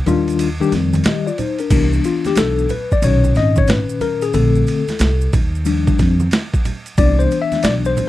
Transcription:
0.06 D#2 D#3 G3 D4 F4, ride, low conga, maracas
0.28 ride, maracas
0.39 ride, maracas
0.60 D#3 G3 D4 G4, maracas
0.72 F2, snare, ride, maracas
0.93 ride, high conga, maracas
1.04 G4 D#5, snare, hi-hat pedal, ride, high conga, low conga, maracas
1.27 F4 D5, maracas
1.38 D#4 C5, ride, low conga, maracas
1.59 D4 A#4, ride, maracas
1.70 C2 E3 B3 D4, kick, crash, ride, maracas
1.93 maracas
2.04 F4, ride, maracas
2.25 G4, snare, ride, high conga, maracas
2.35 B1 A4, snare, hi-hat pedal, ride, maracas
2.59 maracas
2.69 B4, ride, low conga, maracas
2.92 D5, kick, maracas
3.02 B1 A#2 D#3 C#4 C#5, ride, maracas
3.24 high conga, maracas
3.35 G#1 D#5, snare, ride, maracas
3.56 C#5, kick, high conga, maracas
3.67 B4, snare, hi-hat pedal, ride, high conga, maracas
3.89 maracas
4.01 A#4, ride, low conga, maracas
4.22 G#4, ride, maracas
4.33 A#1 D3 A3 C4 A4, ride, maracas
4.55 maracas
4.67 ride, maracas
4.88 snare, ride, high conga, maracas
4.99 C2, snare, hi-hat pedal, ride, maracas
5.21 maracas
5.33 D#2, kick, ride, low conga, maracas
5.55 maracas
5.65 F3 G3 D4, ride, maracas
5.87 kick, high conga, maracas
5.99 F2, kick, snare, ride, maracas
6.20 high conga, maracas
6.31 snare, hi-hat pedal, ride, high conga, maracas
6.54 kick, maracas
6.65 ride, low conga, maracas
6.86 ride, maracas
6.98 C2 E3 B3 D4 D5, kick, ride, maracas
7.19 C5, maracas
7.31 ride, maracas
7.42 E5
7.52 snare, ride, high conga, maracas
7.63 B1 D5, snare, hi-hat pedal, ride, maracas
7.85 C5, maracas
7.97 ride, low conga, maracas

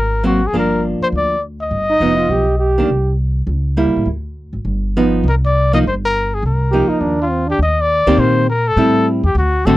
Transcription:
Already playing: G#1 A#4
0.24 F#3 A#3 C4 F#4
0.47 G#4
0.53 G1 F3 A#3 D4
0.59 A#4
1.01 C5, muted upright bass stroke
1.12 D2
1.17 D5
1.62 D#5
1.71 G1
1.90 D#4
2.00 F1 F3 B3 D#4
2.18 F4
2.29 B1 G4
2.59 G4
2.78 D#3 A#3 D4
2.88 C2
3.47 C#2
3.77 G3 A#3 E4
3.87 G2
3.96 A2
4.06 D2
4.53 G#1
4.65 G1
4.97 F3 B3 D#4
5.24 C2
5.28 A#4
5.45 D5
5.73 F3 A#3 D#4 D#5
5.83 G1
5.87 C5
6.05 A#4
6.34 G#4
6.43 C2 A#4
6.72 F3 A#3 D#4 G4
6.89 D#4, muted upright bass stroke
7.00 D#2 D4
7.22 F4
7.30 C4
7.47 D4 G4
7.59 D#2 D#5
7.81 D5
8.07 D2 D#3 A#3 C4 G4
8.18 A#2 C5
8.49 A#4
8.67 A4
8.76 A2 G3 C4 E4
9.23 E2 G4
9.35 D2 F#4
9.65 G#1 D3 A3 C4 F#4 A4

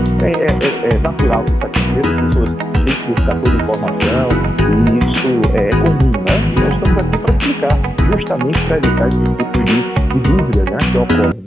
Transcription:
Already playing: B1 E3 B3 D#4 F#4 A#4
0.06 closed hi-hat
0.20 muted clean electric guitar stroke, closed hi-hat
0.34 D#4, closed hi-hat
0.48 B1 B3
0.62 muted clean electric guitar stroke, snare, clap, closed hi-hat
0.91 C#2 C#4, kick, closed hi-hat
1.05 B3
1.19 C#2 B3 D#4 F#4 G#4, kick, closed hi-hat
1.33 D#4
1.47 muted clean electric guitar stroke, kick, closed hi-hat
1.61 C#4
1.75 B1 B3, snare, clap, closed hi-hat
1.90 muted clean electric guitar stroke
2.04 E2 G#3 B3 D#4 E4 G#4, closed hi-hat
2.18 D#4
2.32 kick, closed hi-hat
2.46 muted clean electric guitar stroke, closed hi-hat
2.60 D#4, closed hi-hat
2.75 D#2 B3, kick
2.89 muted clean electric guitar stroke, snare, clap, closed hi-hat
3.17 E2 C#4, kick, closed hi-hat
3.31 B3
3.45 E2 B3 D#4 E4 G#4, kick, closed hi-hat
3.59 D#4
3.74 muted clean electric guitar stroke, closed hi-hat
3.88 C#4
4.02 D#2 B3, snare, clap, closed hi-hat
4.16 muted clean electric guitar stroke
4.30 F#1 B3 D#4 E4 F#4, closed hi-hat
4.45 D#4
4.58 G#1 G#3 B3 D#4 F#4 G#4, closed hi-hat
4.73 muted clean electric guitar stroke
4.87 D#4, closed hi-hat
5.01 B1 B3
5.15 muted clean electric guitar stroke, snare, clap, closed hi-hat
5.44 B1 C#4, kick, closed hi-hat
5.58 B3
5.72 G#1 B3 D#4 F#4 G#4, closed hi-hat
5.86 B3, closed hi-hat
6.00 muted clean electric guitar stroke, kick, closed hi-hat
6.14 C#4
6.28 G#1 B3, snare, clap, closed hi-hat
6.43 muted clean electric guitar stroke
6.57 F#1 B3 D#4 F#4 G#4, closed hi-hat
6.71 B3
6.85 E1 B3 D#4 E4 G#4, kick, closed hi-hat
6.99 muted clean electric guitar stroke, closed hi-hat
7.13 D#4, closed hi-hat
7.27 F#1 B3, kick
7.42 muted clean electric guitar stroke, snare, clap, closed hi-hat
7.70 F#1 C#4, kick, closed hi-hat
7.84 B3
7.98 E1 B3 D#4 E4 G#4, kick, closed hi-hat
8.12 D#4
8.27 muted clean electric guitar stroke, closed hi-hat
8.41 C#4
8.55 E1 B3, snare, clap, closed hi-hat
8.69 muted clean electric guitar stroke
8.83 B1 F#3 B3 D#4 F#4 A#4, closed hi-hat
8.97 D#4
9.11 closed hi-hat
9.26 muted clean electric guitar stroke, closed hi-hat
9.40 D#4, closed hi-hat
9.54 B1 B3
9.68 muted clean electric guitar stroke, snare, clap, closed hi-hat
9.96 C#2 C#4, kick, closed hi-hat
10.11 B3
10.24 C#2 B3 D#4 F#4 A#4, kick, closed hi-hat
10.39 D#4
10.53 muted clean electric guitar stroke, kick, closed hi-hat
10.67 C#4
10.81 B1 B3, snare, clap, closed hi-hat
10.96 muted clean electric guitar stroke
11.09 E2 E3 G#3 B3 D#4 E4 G#4, closed hi-hat
11.24 D#4

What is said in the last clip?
é, é, é, é, natural que isso aconteça, as pessoas têm que buscar toda a informação, e isso é, é comum, né? E nós estamos aqui para explicar, justamente para evitar esses tipos de, de dúvidas né, que ocorrem.